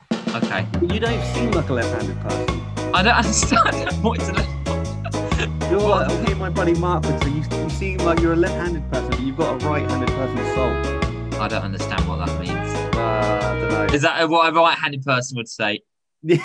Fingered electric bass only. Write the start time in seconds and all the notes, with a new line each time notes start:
1.07 B1
1.53 F#1
2.01 G#1
2.49 G#1
2.97 C#2
3.43 G#1
3.91 E2
4.38 C#2
4.67 E2
4.85 G#1
5.32 D#2
5.80 B1
6.28 D#2
6.76 D#2
7.22 A#1
7.71 C#2
8.18 C#2
8.66 B1
9.13 G#1
9.61 F#1
10.08 G#1
10.56 C#2
11.03 A#1
11.51 G#1
11.99 D#2
12.46 G#1
12.93 A#1
13.41 B1
13.70 G#1
13.89 A#1